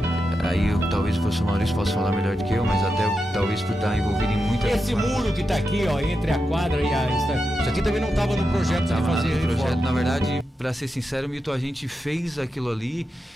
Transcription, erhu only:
X:1
M:4/4
L:1/8
Q:"Swing 16ths" 1/4=115
K:Edor
V:1 name="Erhu"
e2 z6 | z2 a a f e f2 | g2 z6 | z2 a a f e d2 |
e2 z6 |]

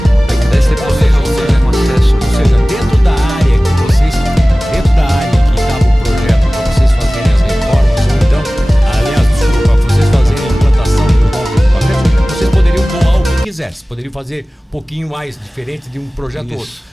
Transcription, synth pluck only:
X:1
M:4/4
L:1/16
Q:1/4=125
K:F
V:1 name="Synth pluck"
a z f d z B A z a f z d B z A a | a z f d z B A z a f z d B z A a | a z f d z c A z a f z d c z A a | a z f d z c A z a f z d c z A a |
b z g f z d B z b g z f d z B b | b z g f z d B z b g z b B z f b | b z g e z c B z b g z e c z B b |]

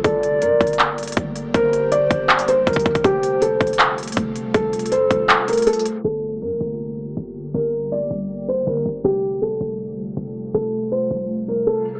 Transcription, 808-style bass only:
X:1
M:4/4
L:1/16
Q:1/4=160
K:Gm
V:1 name="808-style bass" clef=bass
G,,,4 G,, G,,, G,,,6 G,,,4 | G,,,6 G,,,6 G,,,2 G,,,2 | F,,,6 F,,,6 F,,,4 | F,,,6 F,,,2 z8 |
G,,,4 G,, G,,, G,,,6 G,,,4 | G,,,6 G,,,6 G,,,2 G,,,2 | F,,,6 F,,,6 F,,,4 | F,,,6 F,,,6 z4 |]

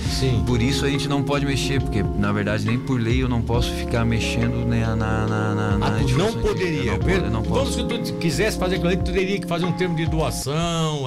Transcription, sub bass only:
X:1
M:4/4
L:1/16
Q:"Swing 16ths" 1/4=69
K:Db
V:1 name="Sub bass" clef=bass
D,,4 z2 B,,,2 C,,2 z4 =D,,2 | D,,8 z3 C,, z3 =D,, | D,,4 z2 B,,,2 C,,2 z4 =A,,,2 |]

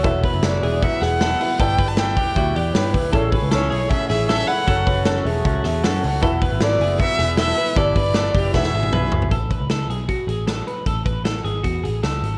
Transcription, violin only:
X:1
M:4/4
L:1/16
Q:1/4=155
K:A
V:1 name="Violin"
z4 d4 e2 f6 | =g3 a g8- g2 z2 | z4 c4 e2 e2 e2 f2- | f4 z12 |
z4 d4 e4 e4 | d8 e6 z2 | z16 | z16 |]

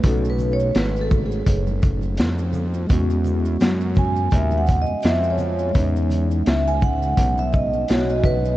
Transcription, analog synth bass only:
X:1
M:4/4
L:1/16
Q:"Swing 16ths" 1/4=84
K:E
V:1 name="Analog synth bass" clef=bass
B,,,4 G,,,4 F,,,4 =F,,4 | E,,4 F,,4 D,,3 =F,, F,,4 | E,,4 C,,4 B,,,4 B,,,4 |]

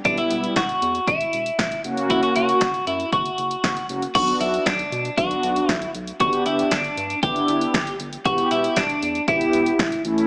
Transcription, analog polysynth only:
X:1
M:4/4
L:1/16
Q:1/4=117
K:Bm
V:1 name="Analog polysynth"
[G,B,E]4 z8 z2 [^A,CF]2- | [^A,CF]4 z8 z2 [A,CF] z | [B,DF]4 z4 [B,DF]4 z4 | [B,DG]4 z4 [B,DE]4 z4 |
[B,EG]4 z4 [B,EG]4 z2 [A,CE]2 |]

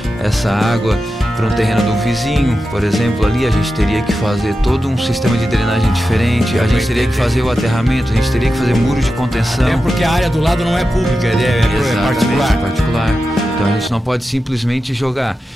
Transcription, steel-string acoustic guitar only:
X:1
M:4/4
L:1/8
Q:1/4=104
K:Eb
V:1 name="Steel-string acoustic guitar"
B,, D F, F B,, B, F, F | E, E B, G E, B, B, G | F,, C F, A F,, A, F, C, | C, E E, G C, C E, B,, |
B,, D F, B B,, B, F, B | E, E B, B, E, E B, B, |]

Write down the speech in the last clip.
essa água para um terreno do vizinho, por exemplo, ali a gente teria que fazer todo um sistema de drenagem ah, diferente, a gente teria entender. que fazer o aterramento, a gente teria que fazer muro de contenção. Até porque a área do lado não é pública, é, é, é particular. É particular. Então a gente não pode simplesmente jogar.